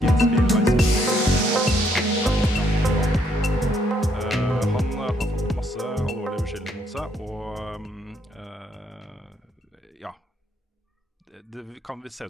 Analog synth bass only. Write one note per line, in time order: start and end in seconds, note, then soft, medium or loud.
0.67 0.77 D#1 loud
0.79 0.93 G#1 loud
1.26 1.36 F#1 medium
2.26 2.40 G#1 medium
2.56 3.56 G#1 medium
3.62 3.71 F#1 medium
4.32 4.57 B1 medium
4.62 4.76 G#1 medium
5.20 5.45 G#1 medium
5.50 5.64 G#1 medium
5.96 6.06 F#1 medium
6.97 7.11 G#1 medium
7.26 8.27 G#1 loud
8.32 8.41 F#1 medium
9.02 9.27 B1 medium
9.49 9.59 G#2 medium
9.61 9.75 D#1 loud